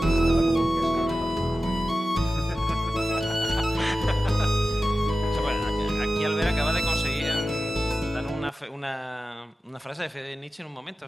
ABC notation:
X:1
M:4/4
L:1/16
Q:"Swing 16ths" 1/4=113
K:Alyd
V:1 name="Violin"
e'2 d'2 c'4 b4 b2 c'2 | d'3 c'3 e'2 f'3 e' b4 | d'4 c'2 b6 d'4 | e'6 f'2 e'6 z2 |]
V:2 name="Reed electric piano"
[B,EFGe]4 z2 [B,EFGe] [B,EFGe]4- [B,EFGe] z4 | [EAc]4 z2 [EAc] [EAc]4- [EAc] z2 [DGB]2- | [DGB]4 z2 [DGB] [DGB]4- [DGB] z4 | [CEABe]4 z2 [CEABc] [CEABe]4- [CEABe] z4 |]
V:3 name="Steel-string acoustic guitar"
[E,G]4 F,2 E2 E,2 G2 F,2 E2 | [A,,A]4 A,2 E2 A,,2 A2 A,2 G,,2 | [G,,G]4 G,2 D2 G,,2 G2 G,2 D2 | [A,B]4 C2 E2 A,2 A B C2 E2 |]
V:4 name="Upright bass" clef=bass
E,,,3 E,,,6- E,,, E,,,4 z2 | A,,,3 A,,,6- A,,, A,,,4 G,,,2- | G,,,3 G,,,6- G,,, G,,,4 z2 | A,,,3 A,,,6- A,,, A,,,6 |]